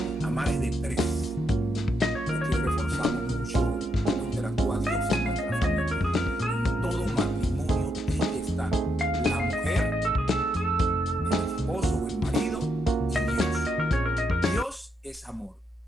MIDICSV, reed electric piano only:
0, 0, Header, 1, 2, 480
1, 0, Start_track
1, 0, Key_signature, -5, "minor"
1, 0, Tempo, 517241
1, 1388, Time_signature, 4, 2, 24, 8
1, 13573, End_track
2, 0, Start_track
2, 0, Title_t, "Reed electric piano"
2, 0, Program_c, 0, 4
2, 0, Note_on_c, 0, 54, 91
2, 0, Note_on_c, 0, 58, 82
2, 0, Note_on_c, 0, 61, 81
2, 0, Note_on_c, 0, 65, 96
2, 393, Note_off_c, 0, 54, 0
2, 396, Note_off_c, 0, 58, 0
2, 398, Note_off_c, 0, 61, 0
2, 399, Note_off_c, 0, 65, 0
2, 427, Note_on_c, 0, 54, 80
2, 433, Note_on_c, 0, 58, 78
2, 441, Note_on_c, 0, 61, 80
2, 445, Note_on_c, 0, 65, 93
2, 870, Note_off_c, 0, 54, 0
2, 873, Note_off_c, 0, 58, 0
2, 877, Note_off_c, 0, 61, 0
2, 879, Note_off_c, 0, 65, 0
2, 900, Note_on_c, 0, 54, 87
2, 908, Note_on_c, 0, 58, 91
2, 912, Note_on_c, 0, 61, 86
2, 918, Note_on_c, 0, 65, 106
2, 1346, Note_off_c, 0, 54, 0
2, 1350, Note_off_c, 0, 58, 0
2, 1352, Note_off_c, 0, 61, 0
2, 1355, Note_off_c, 0, 65, 0
2, 1380, Note_on_c, 0, 54, 80
2, 1387, Note_on_c, 0, 58, 77
2, 1393, Note_on_c, 0, 61, 74
2, 1399, Note_on_c, 0, 65, 84
2, 1826, Note_off_c, 0, 54, 0
2, 1829, Note_off_c, 0, 58, 0
2, 1832, Note_off_c, 0, 61, 0
2, 1835, Note_off_c, 0, 65, 0
2, 1861, Note_on_c, 0, 54, 68
2, 1867, Note_on_c, 0, 58, 65
2, 1869, Note_on_c, 0, 61, 60
2, 1876, Note_on_c, 0, 65, 81
2, 2305, Note_off_c, 0, 54, 0
2, 2309, Note_off_c, 0, 58, 0
2, 2310, Note_off_c, 0, 61, 0
2, 2313, Note_off_c, 0, 65, 0
2, 2336, Note_on_c, 0, 54, 66
2, 2342, Note_on_c, 0, 58, 65
2, 2348, Note_on_c, 0, 61, 64
2, 2356, Note_on_c, 0, 65, 69
2, 2783, Note_off_c, 0, 54, 0
2, 2786, Note_off_c, 0, 58, 0
2, 2788, Note_off_c, 0, 61, 0
2, 2792, Note_off_c, 0, 65, 0
2, 2816, Note_on_c, 0, 54, 80
2, 2819, Note_on_c, 0, 58, 76
2, 2823, Note_on_c, 0, 61, 77
2, 2829, Note_on_c, 0, 65, 83
2, 3262, Note_off_c, 0, 54, 0
2, 3264, Note_off_c, 0, 58, 0
2, 3266, Note_off_c, 0, 61, 0
2, 3269, Note_off_c, 0, 65, 0
2, 3287, Note_on_c, 0, 56, 95
2, 3291, Note_on_c, 0, 60, 86
2, 3296, Note_on_c, 0, 61, 95
2, 3302, Note_on_c, 0, 65, 116
2, 3738, Note_off_c, 0, 56, 0
2, 3739, Note_off_c, 0, 60, 0
2, 3742, Note_off_c, 0, 61, 0
2, 3745, Note_off_c, 0, 65, 0
2, 3763, Note_on_c, 0, 56, 84
2, 3770, Note_on_c, 0, 60, 89
2, 3773, Note_on_c, 0, 61, 78
2, 3782, Note_on_c, 0, 65, 89
2, 4215, Note_off_c, 0, 56, 0
2, 4219, Note_off_c, 0, 60, 0
2, 4220, Note_off_c, 0, 61, 0
2, 4225, Note_off_c, 0, 65, 0
2, 4248, Note_on_c, 0, 56, 90
2, 4258, Note_on_c, 0, 60, 85
2, 4259, Note_on_c, 0, 61, 94
2, 4264, Note_on_c, 0, 65, 96
2, 4698, Note_off_c, 0, 56, 0
2, 4703, Note_off_c, 0, 60, 0
2, 4703, Note_off_c, 0, 61, 0
2, 4705, Note_off_c, 0, 65, 0
2, 4726, Note_on_c, 0, 56, 79
2, 4731, Note_on_c, 0, 60, 70
2, 4739, Note_on_c, 0, 61, 77
2, 4743, Note_on_c, 0, 65, 87
2, 5177, Note_off_c, 0, 56, 0
2, 5179, Note_off_c, 0, 60, 0
2, 5183, Note_off_c, 0, 61, 0
2, 5185, Note_off_c, 0, 65, 0
2, 5208, Note_on_c, 0, 56, 70
2, 5212, Note_on_c, 0, 60, 65
2, 5217, Note_on_c, 0, 61, 59
2, 5224, Note_on_c, 0, 65, 76
2, 5657, Note_off_c, 0, 56, 0
2, 5660, Note_off_c, 0, 60, 0
2, 5662, Note_off_c, 0, 61, 0
2, 5666, Note_off_c, 0, 65, 0
2, 5694, Note_on_c, 0, 56, 69
2, 5701, Note_on_c, 0, 60, 65
2, 5705, Note_on_c, 0, 61, 63
2, 5712, Note_on_c, 0, 65, 74
2, 6140, Note_off_c, 0, 56, 0
2, 6144, Note_off_c, 0, 60, 0
2, 6146, Note_off_c, 0, 61, 0
2, 6150, Note_off_c, 0, 65, 0
2, 6178, Note_on_c, 0, 56, 70
2, 6184, Note_on_c, 0, 60, 62
2, 6188, Note_on_c, 0, 61, 63
2, 6193, Note_on_c, 0, 65, 79
2, 6622, Note_off_c, 0, 56, 0
2, 6625, Note_off_c, 0, 60, 0
2, 6628, Note_off_c, 0, 61, 0
2, 6630, Note_off_c, 0, 65, 0
2, 6659, Note_on_c, 0, 56, 87
2, 6662, Note_on_c, 0, 60, 84
2, 6665, Note_on_c, 0, 61, 90
2, 6672, Note_on_c, 0, 65, 102
2, 7103, Note_off_c, 0, 56, 0
2, 7105, Note_off_c, 0, 60, 0
2, 7107, Note_off_c, 0, 61, 0
2, 7110, Note_off_c, 0, 65, 0
2, 7133, Note_on_c, 0, 57, 100
2, 7140, Note_on_c, 0, 60, 93
2, 7143, Note_on_c, 0, 63, 88
2, 7150, Note_on_c, 0, 68, 108
2, 7581, Note_off_c, 0, 57, 0
2, 7584, Note_off_c, 0, 60, 0
2, 7585, Note_off_c, 0, 63, 0
2, 7589, Note_off_c, 0, 68, 0
2, 7606, Note_on_c, 0, 57, 88
2, 7609, Note_on_c, 0, 60, 75
2, 7618, Note_on_c, 0, 63, 74
2, 7622, Note_on_c, 0, 68, 97
2, 8057, Note_off_c, 0, 57, 0
2, 8059, Note_off_c, 0, 60, 0
2, 8064, Note_off_c, 0, 63, 0
2, 8065, Note_off_c, 0, 68, 0
2, 8090, Note_on_c, 0, 57, 101
2, 8096, Note_on_c, 0, 60, 84
2, 8101, Note_on_c, 0, 63, 88
2, 8104, Note_on_c, 0, 68, 103
2, 8540, Note_off_c, 0, 57, 0
2, 8543, Note_off_c, 0, 60, 0
2, 8545, Note_off_c, 0, 63, 0
2, 8546, Note_off_c, 0, 68, 0
2, 8573, Note_on_c, 0, 57, 78
2, 8579, Note_on_c, 0, 60, 74
2, 8584, Note_on_c, 0, 63, 70
2, 8591, Note_on_c, 0, 68, 97
2, 9021, Note_off_c, 0, 57, 0
2, 9025, Note_off_c, 0, 60, 0
2, 9027, Note_off_c, 0, 63, 0
2, 9030, Note_off_c, 0, 68, 0
2, 9060, Note_on_c, 0, 57, 68
2, 9067, Note_on_c, 0, 60, 72
2, 9071, Note_on_c, 0, 63, 65
2, 9079, Note_on_c, 0, 68, 74
2, 9505, Note_off_c, 0, 57, 0
2, 9509, Note_off_c, 0, 60, 0
2, 9511, Note_off_c, 0, 63, 0
2, 9515, Note_off_c, 0, 68, 0
2, 9539, Note_on_c, 0, 57, 73
2, 9545, Note_on_c, 0, 60, 58
2, 9551, Note_on_c, 0, 63, 67
2, 9557, Note_on_c, 0, 68, 85
2, 9985, Note_off_c, 0, 57, 0
2, 9988, Note_off_c, 0, 60, 0
2, 9991, Note_off_c, 0, 63, 0
2, 9994, Note_off_c, 0, 68, 0
2, 10014, Note_on_c, 0, 57, 68
2, 10022, Note_on_c, 0, 60, 71
2, 10027, Note_on_c, 0, 63, 66
2, 10032, Note_on_c, 0, 69, 82
2, 10463, Note_off_c, 0, 57, 0
2, 10467, Note_off_c, 0, 60, 0
2, 10470, Note_off_c, 0, 63, 0
2, 10472, Note_off_c, 0, 69, 0
2, 10491, Note_on_c, 0, 57, 102
2, 10497, Note_on_c, 0, 60, 98
2, 10502, Note_on_c, 0, 63, 86
2, 10509, Note_on_c, 0, 68, 112
2, 10942, Note_off_c, 0, 57, 0
2, 10945, Note_off_c, 0, 60, 0
2, 10948, Note_off_c, 0, 63, 0
2, 10951, Note_off_c, 0, 68, 0
2, 10972, Note_on_c, 0, 58, 94
2, 10975, Note_on_c, 0, 61, 89
2, 10982, Note_on_c, 0, 65, 96
2, 10986, Note_on_c, 0, 66, 102
2, 11423, Note_off_c, 0, 58, 0
2, 11424, Note_off_c, 0, 61, 0
2, 11428, Note_off_c, 0, 65, 0
2, 11430, Note_off_c, 0, 66, 0
2, 11448, Note_on_c, 0, 58, 97
2, 11454, Note_on_c, 0, 61, 83
2, 11461, Note_on_c, 0, 65, 86
2, 11467, Note_on_c, 0, 66, 98
2, 11901, Note_off_c, 0, 58, 0
2, 11904, Note_off_c, 0, 61, 0
2, 11908, Note_off_c, 0, 65, 0
2, 11911, Note_off_c, 0, 66, 0
2, 11939, Note_on_c, 0, 58, 103
2, 11944, Note_on_c, 0, 61, 82
2, 11950, Note_on_c, 0, 65, 86
2, 11954, Note_on_c, 0, 66, 96
2, 12387, Note_off_c, 0, 58, 0
2, 12390, Note_off_c, 0, 61, 0
2, 12392, Note_off_c, 0, 65, 0
2, 12394, Note_off_c, 0, 66, 0
2, 12416, Note_on_c, 0, 58, 86
2, 12422, Note_on_c, 0, 61, 72
2, 12426, Note_on_c, 0, 65, 75
2, 12432, Note_on_c, 0, 66, 94
2, 12866, Note_off_c, 0, 58, 0
2, 12869, Note_off_c, 0, 61, 0
2, 12871, Note_off_c, 0, 65, 0
2, 12874, Note_off_c, 0, 66, 0
2, 12904, Note_on_c, 0, 60, 70
2, 12908, Note_on_c, 0, 61, 64
2, 12913, Note_on_c, 0, 65, 64
2, 12920, Note_on_c, 0, 68, 80
2, 13350, Note_off_c, 0, 60, 0
2, 13352, Note_off_c, 0, 61, 0
2, 13355, Note_off_c, 0, 65, 0
2, 13358, Note_off_c, 0, 68, 0
2, 13386, Note_on_c, 0, 60, 69
2, 13390, Note_on_c, 0, 61, 60
2, 13394, Note_on_c, 0, 65, 66
2, 13399, Note_on_c, 0, 68, 74
2, 13573, Note_off_c, 0, 60, 0
2, 13573, Note_off_c, 0, 61, 0
2, 13573, Note_off_c, 0, 65, 0
2, 13573, Note_off_c, 0, 68, 0
2, 13573, End_track
0, 0, End_of_file